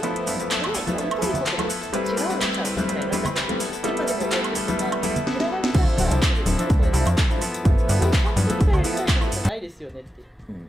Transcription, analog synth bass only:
X:1
M:4/4
L:1/16
Q:"Swing 16ths" 1/4=126
K:Gmix
V:1 name="Analog synth bass" clef=bass
G,,, z G,, F,, z2 G,, z G,,, z2 G,,, z B,,, z2 | A,,, z A,, G,, z2 A,, z A,,,2 G,, C,, z4 | F,, z F,,, C,, z2 F,,, z2 C,, z6 | D,, z D,,, C,, z2 D,,, z D,,2 C,, F,, z4 |
G,,, z G,, F,, z2 G,, z G,,, D,, z4 G,, G,, |]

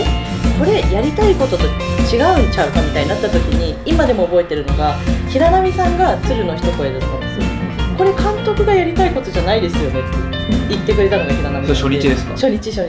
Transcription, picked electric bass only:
X:1
M:4/4
L:1/16
Q:1/4=154
K:F
V:1 name="Picked electric bass" clef=bass
B,,,2 z B,,, B,,,2 B,,2 B,,,2 C,,2 B,,,2 B,,,2 | F,,,2 z F,,, F,,,2 F,,2 F,,,2 G,,,2 F,,,2 F,,,2 | z2 F,,,2 F,,,2 z2 F,,,2 z6 | F,,,2 F,,,2 F,,,2 F,,3 z F,,,2 G,,,2 A,,,2 |
B,,,4 B,,,2 B,,,2 B,,,2 B,,,2 A,,,2 A,,,2 | B,,,4 B,,,2 B,,,2 B,,,2 B,,,2 A,,,2 G,,,2 | F,,,4 F,,,2 F,,,2 F,,,2 F,,,2 E,,,2 G,,,2 | F,,,4 F,,,2 F,,,2 F,,,2 F,,,2 E,,,2 A,,,2 |]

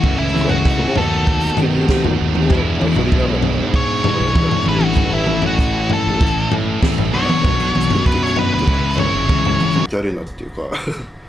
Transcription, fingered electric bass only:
X:1
M:4/4
L:1/16
Q:1/4=97
K:A
V:1 name="Fingered electric bass" clef=bass
C,, C,,4- C,, ^D,,4 ^D,2 z D,, D,,2 | E,,2 E,, B,,,4 G,,4 B,,, E,, z A,,,2- | A,,, A,,,6 A,,,3 A,,2 z A,,, B,,, z | B,,,2 B,,, F,,4 D,, C,,3 G,,, C,,2 z2 |]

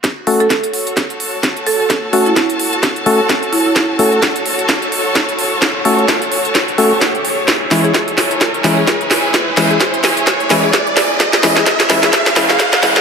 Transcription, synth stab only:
X:1
M:4/4
L:1/8
Q:"Swing 16ths" 1/4=129
K:F#m
V:1 name="Synth stab"
z [A,CFA] z6 | z [A,CFA] z3 [A,CFA] z2 | z [A,CFA] z6 | z [A,CFA] z3 [A,CFA] z2 |
z [E,G,CE] z3 [E,G,CE] z2 | z [E,G,CE] z3 [E,G,CE] z2 | z [E,G,CE] z [E,G,CE] z [E,G,CE] z [E,G,CE] |]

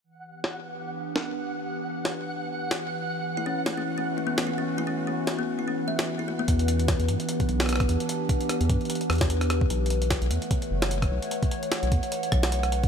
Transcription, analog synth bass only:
X:1
M:4/4
L:1/16
Q:"Swing 16ths" 1/4=149
K:Edor
V:1 name="Analog synth bass" clef=bass
z16 | z16 | z16 | z16 |
E,,4- E,, E,, G,, z3 B,,,4 E,, z | z4 z E,, G,, z3 E,,6 | B,,,4- B,,, B,,, E,, z3 F,,,4 B,,, z | z4 z B,,, E,, z3 B,,,6 |]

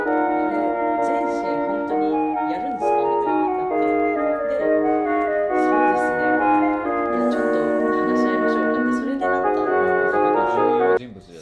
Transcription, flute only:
X:1
M:4/4
L:1/8
Q:1/4=132
K:Ebm
V:1 name="Flute"
g2 f4- f z | g a g2 a b a g | f2 e =d e g f e | ^f a f2 a =f f =d |
=d2 e4 z2 | g a g2 a b a g |]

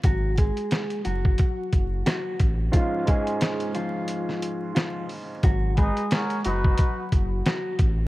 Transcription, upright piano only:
X:1
M:4/4
L:1/8
Q:"Swing 16ths" 1/4=89
K:G#dor
V:1 name="Upright piano"
z8 | [G,,G,CE] [G,,G,CG]3 z4 | z8 |]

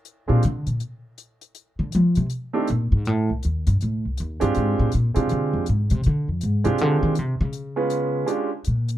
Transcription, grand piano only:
X:1
M:4/4
L:1/8
Q:"Swing" 1/4=160
K:Bb
V:1 name="Grand piano"
z [_A,CDFG] z6 | z4 z [A,CDEG] z2 | z6 z [_A,CDFG]- | [_A,CDFG]2 z [A,CDFG]3 z2 |
z3 [_A,CDFG]3 z2 | z [^G,=B,_DF=B]3 [G,D=DF=G] z3 |]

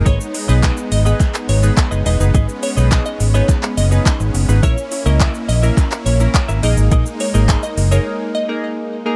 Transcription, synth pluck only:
X:1
M:4/4
L:1/16
Q:1/4=105
K:G#m
V:1 name="Synth pluck"
c2 z d z2 d3 z c z3 d z | z2 c z2 d z c z2 d2 z4 | c2 z d z2 d3 z c z3 d z | z2 c z2 d z c z2 d2 z4 |]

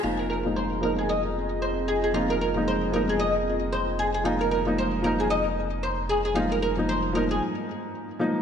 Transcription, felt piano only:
X:1
M:4/4
L:1/16
Q:"Swing 16ths" 1/4=114
K:Fm
V:1 name="Felt piano"
[F,B,E]3 [F,B,E]3 [F,B,E]8- [F,B,E]2 | [F,B,E]3 [F,B,E]3 [F,B,E]8- [F,B,E]2 | [F,B,E]3 [F,B,E]3 [F,B,E]8- [F,B,E]2 | [F,B,E]3 [F,B,E]3 [F,B,E]8 [F,B,E]2 |]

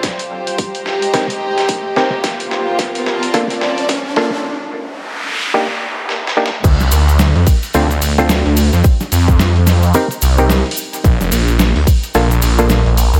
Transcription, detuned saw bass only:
X:1
M:4/4
L:1/16
Q:"Swing 16ths" 1/4=109
K:Dphr
V:1 name="Detuned saw bass" clef=bass
z16 | z16 | z16 | D,, C,, D,,3 F,, z2 D,,2 D,,3 D,,2 F,, |
z2 F,,6 z2 C,,3 z3 | B,,, F,,, B,,,3 D,, z2 B,,,2 B,,,3 B,,,2 D,, |]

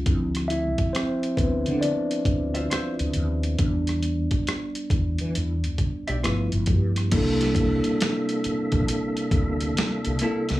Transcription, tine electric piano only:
X:1
M:4/4
L:1/8
Q:"Swing 16ths" 1/4=68
K:Ddor
V:1 name="Tine electric piano"
z [Ee] [Cc] [B,B] [Dd]4- | [Dd]6 z2 | [K:Cmix] [G,B,DEA] z6 z |]
V:2 name="Tine electric piano"
[F,CE] z6 z | [G,B,D]3 z3 [F,A,B,E]2 | [K:Cmix] z8 |]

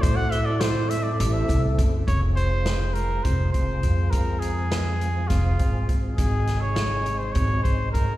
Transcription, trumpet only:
X:1
M:7/8
L:1/16
Q:1/4=102
K:Fphr
V:1 name="Trumpet"
c g =e =d c2 e d2 e2 z3 | d2 c4 B2 c2 c4 | B2 A6 F4 z2 | A3 d4 c d2 c2 B2 |]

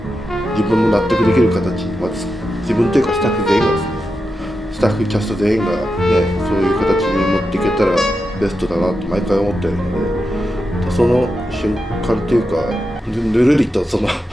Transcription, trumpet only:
X:1
M:3/4
L:1/8
Q:"Swing" 1/4=152
K:Fm
V:1 name="Trumpet"
z F A B2 c | =A z4 z | z E G A2 B | G z4 z |
z4 F A | =A C E G A c | d F A c d z | z6 |
z6 | z6 | z6 |]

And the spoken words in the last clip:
自分も納得できる形、まあ、自分というかスタッフ全員がですねスタッフキャスト全員がねそういう形に持っていけたらベストだなと毎回思っているのでその瞬間っていうかぬぬるりとその